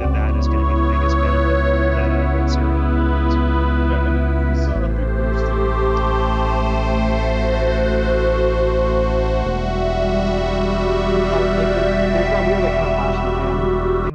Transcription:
0, 0, Header, 1, 3, 480
1, 0, Start_track
1, 0, Tempo, 500000
1, 13537, End_track
2, 0, Start_track
2, 0, Title_t, "Analog synth pad"
2, 0, Program_c, 0, 89
2, 41, Note_on_c, 0, 59, 85
2, 41, Note_on_c, 0, 64, 73
2, 41, Note_on_c, 0, 73, 96
2, 2277, Note_off_c, 0, 73, 0
2, 2300, Note_on_c, 0, 71, 87
2, 4520, Note_off_c, 0, 59, 0
2, 4520, Note_off_c, 0, 64, 0
2, 4536, Note_off_c, 0, 71, 0
2, 4559, Note_on_c, 0, 57, 80
2, 4559, Note_on_c, 0, 67, 78
2, 4559, Note_on_c, 0, 72, 95
2, 6795, Note_off_c, 0, 67, 0
2, 6816, Note_on_c, 0, 66, 78
2, 9038, Note_off_c, 0, 57, 0
2, 9038, Note_off_c, 0, 72, 0
2, 9076, Note_on_c, 0, 55, 82
2, 9076, Note_on_c, 0, 76, 94
2, 13537, Note_off_c, 0, 55, 0
2, 13537, Note_off_c, 0, 66, 0
2, 13537, Note_off_c, 0, 76, 0
2, 13537, End_track
3, 0, Start_track
3, 0, Title_t, "Analog synth bass"
3, 0, Program_c, 1, 38
3, 41, Note_on_c, 1, 37, 83
3, 4530, Note_off_c, 1, 37, 0
3, 4558, Note_on_c, 1, 33, 87
3, 9048, Note_off_c, 1, 33, 0
3, 9076, Note_on_c, 1, 28, 88
3, 13537, Note_off_c, 1, 28, 0
3, 13537, End_track
0, 0, End_of_file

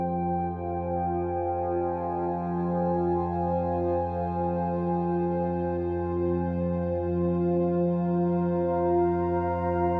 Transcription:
0, 0, Header, 1, 3, 480
1, 0, Start_track
1, 0, Key_signature, -4, "minor"
1, 0, Tempo, 500000
1, 9592, End_track
2, 0, Start_track
2, 0, Title_t, "Analog synth pad"
2, 0, Program_c, 0, 89
2, 0, Note_on_c, 0, 65, 80
2, 0, Note_on_c, 0, 68, 88
2, 0, Note_on_c, 0, 72, 76
2, 0, Note_on_c, 0, 79, 88
2, 42, Note_on_c, 0, 80, 78
2, 185, Note_off_c, 0, 68, 0
2, 6268, Note_on_c, 0, 77, 90
2, 6597, Note_off_c, 0, 79, 0
2, 7321, Note_on_c, 0, 82, 75
2, 7652, Note_off_c, 0, 80, 0
2, 9592, Note_off_c, 0, 65, 0
2, 9592, Note_off_c, 0, 72, 0
2, 9592, Note_off_c, 0, 77, 0
2, 9592, Note_off_c, 0, 82, 0
2, 9592, End_track
3, 0, Start_track
3, 0, Title_t, "Synth drone"
3, 0, Program_c, 1, 95
3, 0, Note_on_c, 1, 41, 83
3, 0, Note_on_c, 1, 53, 75
3, 9592, Note_off_c, 1, 41, 0
3, 9592, Note_off_c, 1, 53, 0
3, 9592, End_track
0, 0, End_of_file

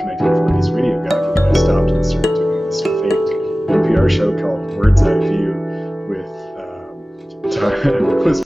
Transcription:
0, 0, Header, 1, 4, 480
1, 0, Start_track
1, 0, Tempo, 869565
1, 841, Time_signature, 4, 2, 24, 8
1, 4653, End_track
2, 0, Start_track
2, 0, Title_t, "Kalimba"
2, 0, Program_c, 0, 108
2, 0, Note_on_c, 0, 78, 105
2, 586, Note_off_c, 0, 78, 0
2, 611, Note_on_c, 0, 74, 94
2, 738, Note_off_c, 0, 74, 0
2, 756, Note_on_c, 0, 73, 84
2, 850, Note_off_c, 0, 73, 0
2, 856, Note_on_c, 0, 71, 92
2, 1208, Note_off_c, 0, 71, 0
2, 1236, Note_on_c, 0, 69, 91
2, 1575, Note_on_c, 0, 67, 84
2, 1578, Note_off_c, 0, 69, 0
2, 1714, Note_off_c, 0, 67, 0
2, 1715, Note_on_c, 0, 69, 75
2, 2265, Note_off_c, 0, 69, 0
2, 4653, End_track
3, 0, Start_track
3, 0, Title_t, "Felt piano"
3, 0, Program_c, 1, 0
3, 0, Control_c, 1, 64, 127
3, 0, Note_on_c, 1, 52, 65
3, 0, Note_on_c, 1, 62, 61
3, 0, Note_on_c, 1, 66, 64
3, 0, Note_on_c, 1, 67, 61
3, 0, Note_on_c, 1, 69, 73
3, 109, Note_off_c, 1, 52, 0
3, 109, Note_on_c, 1, 52, 72
3, 115, Note_off_c, 1, 62, 0
3, 115, Note_on_c, 1, 62, 64
3, 122, Note_off_c, 1, 66, 0
3, 122, Note_on_c, 1, 66, 65
3, 131, Note_off_c, 1, 67, 0
3, 131, Note_on_c, 1, 67, 65
3, 140, Note_on_c, 1, 71, 82
3, 647, Note_off_c, 1, 52, 0
3, 650, Note_off_c, 1, 62, 0
3, 654, Note_off_c, 1, 66, 0
3, 658, Note_off_c, 1, 67, 0
3, 663, Note_off_c, 1, 71, 0
3, 830, Note_on_c, 1, 52, 67
3, 837, Note_on_c, 1, 62, 64
3, 844, Note_on_c, 1, 66, 63
3, 850, Note_on_c, 1, 67, 65
3, 858, Note_off_c, 1, 69, 0
3, 858, Note_on_c, 1, 69, 76
3, 1538, Note_off_c, 1, 52, 0
3, 1542, Note_off_c, 1, 62, 0
3, 1545, Note_off_c, 1, 66, 0
3, 1548, Note_off_c, 1, 67, 0
3, 1552, Note_off_c, 1, 69, 0
3, 2031, Note_on_c, 1, 52, 70
3, 2038, Note_on_c, 1, 62, 61
3, 2045, Note_on_c, 1, 66, 63
3, 2054, Note_on_c, 1, 67, 63
3, 2060, Note_on_c, 1, 69, 80
3, 2568, Note_off_c, 1, 52, 0
3, 2572, Note_off_c, 1, 62, 0
3, 2575, Note_off_c, 1, 66, 0
3, 2580, Note_off_c, 1, 67, 0
3, 2583, Note_off_c, 1, 69, 0
3, 2739, Note_on_c, 1, 52, 64
3, 2754, Note_on_c, 1, 62, 57
3, 2767, Control_c, 1, 64, 0
3, 2768, Note_on_c, 1, 66, 57
3, 2783, Note_on_c, 1, 67, 59
3, 2797, Note_on_c, 1, 69, 76
3, 2862, Control_c, 1, 64, 127
3, 3943, Note_off_c, 1, 66, 0
3, 3950, Note_off_c, 1, 67, 0
3, 3957, Note_off_c, 1, 69, 0
3, 4104, Note_on_c, 1, 67, 54
3, 4110, Note_on_c, 1, 64, 49
3, 4197, Note_off_c, 1, 67, 0
3, 4200, Note_off_c, 1, 64, 0
3, 4203, Note_on_c, 1, 74, 62
3, 4206, Note_on_c, 1, 71, 51
3, 4334, Note_off_c, 1, 71, 0
3, 4337, Note_off_c, 1, 74, 0
3, 4343, Note_on_c, 1, 71, 59
3, 4348, Note_on_c, 1, 67, 48
3, 4408, Note_off_c, 1, 52, 0
3, 4415, Note_on_c, 1, 54, 73
3, 4416, Note_off_c, 1, 62, 0
3, 4426, Note_on_c, 1, 61, 62
3, 4437, Note_on_c, 1, 64, 63
3, 4447, Note_on_c, 1, 68, 62
3, 4448, Control_c, 1, 64, 0
3, 4461, Note_on_c, 1, 69, 64
3, 4464, Note_off_c, 1, 71, 0
3, 4472, Note_on_c, 1, 71, 77
3, 4528, Control_c, 1, 64, 127
3, 4573, Note_off_c, 1, 67, 0
3, 4653, Note_off_c, 1, 54, 0
3, 4653, Note_off_c, 1, 61, 0
3, 4653, Note_off_c, 1, 64, 0
3, 4653, Note_off_c, 1, 68, 0
3, 4653, Note_off_c, 1, 69, 0
3, 4653, Note_off_c, 1, 71, 0
3, 4653, End_track
4, 0, Start_track
4, 0, Title_t, "Upright bass"
4, 0, Program_c, 2, 32
4, 267, Note_on_c, 2, 30, 88
4, 355, Note_off_c, 2, 30, 0
4, 749, Note_on_c, 2, 30, 82
4, 843, Note_off_c, 2, 30, 0
4, 843, Note_on_c, 2, 28, 94
4, 1202, Note_off_c, 2, 28, 0
4, 2188, Note_on_c, 2, 30, 83
4, 2275, Note_off_c, 2, 30, 0
4, 2668, Note_on_c, 2, 30, 83
4, 2755, Note_off_c, 2, 30, 0
4, 4653, End_track
0, 0, End_of_file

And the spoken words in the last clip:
1940s radio guy. But then I stopped and started doing this fake NPR show called Words Eye View with. Um, what's